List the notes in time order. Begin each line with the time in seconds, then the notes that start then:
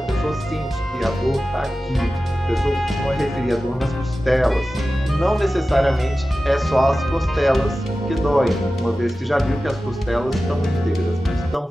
Already playing: F5
0.08 G#1 G#2 F#3 G3 C4 C#4 F4 F#4 B4, kick, closed hi-hat
0.13 D#5
0.40 F#3 C4 F4 A#4, closed hi-hat
0.45 F5
0.71 C5, kick, closed hi-hat
1.00 F#1 F#3 C4 F4, closed hi-hat
1.05 A#4, snare
1.34 G#4, closed hi-hat
1.64 A#4, closed hi-hat
1.94 F1 G#2 F#3 C4 F4, kick, closed hi-hat
1.99 C#4 F4 G#4
2.26 closed hi-hat
2.57 kick, snare, closed hi-hat
2.87 G#1 F#3 C4 F4, snare, closed hi-hat
3.18 G#2 F#3 C4 F4, closed hi-hat
3.50 snare, closed hi-hat
3.80 A#1 D#3 F3 C#4 D#4 G4 C5, kick, closed hi-hat
4.13 closed hi-hat
4.44 kick, closed hi-hat
4.49 B4
4.75 C2 C#4 G4 C5, snare, closed hi-hat
4.79 C#5
5.06 D#5, closed hi-hat
5.38 F#5, closed hi-hat
5.69 C#2 D#3 C#4 G4 C5, kick, closed hi-hat
6.00 E5, closed hi-hat
6.31 D#5, kick, snare, closed hi-hat
6.62 D#2 C#4 G4 C5 D#5, snare
6.91 D#3 C#4 G4 C5, mid tom
6.97 D#5
7.08 kick
7.24 A#4 C5 D#5, kick
7.53 G#2 F#3 G#3 A#3 C4 F4, kick, ride
7.85 A4 A#4, ride
8.17 kick, ride
8.45 F#2 F#3 C4 F4, ride
8.49 snare
8.78 F#3 A#3 C4 F4, ride
9.09 ride
9.39 G#2 F#3 C4 F4, kick, ride
9.70 ride
9.75 G#4
10.01 kick, ride
10.06 F4
10.32 F2 F#3 A#3 C4 F4 F#4, snare, ride
10.63 G#2 F#3 C4 F4, ride
10.95 ride
11.25 D#2 G#2 F#3 A#3 C4 F4, kick, ride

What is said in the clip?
A pessoa sente que a dor está aqui. A pessoa costuma referir a dor nas costelas, não necessariamente é só as costelas que doem, uma vez que já viu que as costelas estão íntegras, não estão